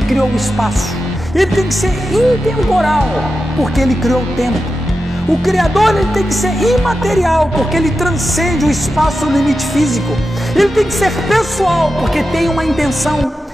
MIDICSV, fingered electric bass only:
0, 0, Header, 1, 2, 480
1, 0, Start_track
1, 0, Tempo, 750000
1, 8, Time_signature, 4, 2, 24, 8
1, 3369, Tempo, 756620
1, 8428, End_track
2, 0, Start_track
2, 0, Title_t, "Fingered electric bass"
2, 0, Program_c, 0, 33
2, 7, Note_on_c, 0, 32, 97
2, 460, Note_off_c, 0, 32, 0
2, 481, Note_on_c, 0, 29, 110
2, 706, Note_off_c, 0, 29, 0
2, 727, Note_on_c, 0, 27, 83
2, 949, Note_off_c, 0, 27, 0
2, 966, Note_on_c, 0, 32, 97
2, 1188, Note_off_c, 0, 32, 0
2, 1204, Note_on_c, 0, 25, 89
2, 1658, Note_off_c, 0, 25, 0
2, 1685, Note_on_c, 0, 32, 103
2, 1908, Note_off_c, 0, 32, 0
2, 1925, Note_on_c, 0, 27, 105
2, 2380, Note_off_c, 0, 27, 0
2, 2407, Note_on_c, 0, 29, 104
2, 2862, Note_off_c, 0, 29, 0
2, 2890, Note_on_c, 0, 27, 100
2, 3112, Note_off_c, 0, 27, 0
2, 3132, Note_on_c, 0, 29, 106
2, 3585, Note_off_c, 0, 29, 0
2, 3609, Note_on_c, 0, 27, 105
2, 3831, Note_off_c, 0, 27, 0
2, 3853, Note_on_c, 0, 32, 94
2, 4304, Note_off_c, 0, 32, 0
2, 4331, Note_on_c, 0, 29, 103
2, 4551, Note_off_c, 0, 29, 0
2, 4564, Note_on_c, 0, 27, 83
2, 4788, Note_off_c, 0, 27, 0
2, 4805, Note_on_c, 0, 25, 95
2, 5260, Note_off_c, 0, 25, 0
2, 5283, Note_on_c, 0, 27, 90
2, 5507, Note_off_c, 0, 27, 0
2, 5521, Note_on_c, 0, 25, 101
2, 5747, Note_off_c, 0, 25, 0
2, 5767, Note_on_c, 0, 24, 96
2, 6222, Note_off_c, 0, 24, 0
2, 6242, Note_on_c, 0, 34, 92
2, 6699, Note_off_c, 0, 34, 0
2, 6723, Note_on_c, 0, 24, 91
2, 6949, Note_off_c, 0, 24, 0
2, 6964, Note_on_c, 0, 29, 91
2, 7189, Note_off_c, 0, 29, 0
2, 7207, Note_on_c, 0, 24, 80
2, 7431, Note_off_c, 0, 24, 0
2, 7451, Note_on_c, 0, 27, 89
2, 7673, Note_off_c, 0, 27, 0
2, 7688, Note_on_c, 0, 29, 86
2, 7911, Note_off_c, 0, 29, 0
2, 7925, Note_on_c, 0, 24, 77
2, 8150, Note_off_c, 0, 24, 0
2, 8163, Note_on_c, 0, 24, 101
2, 8389, Note_off_c, 0, 24, 0
2, 8409, Note_on_c, 0, 24, 93
2, 8428, Note_off_c, 0, 24, 0
2, 8428, End_track
0, 0, End_of_file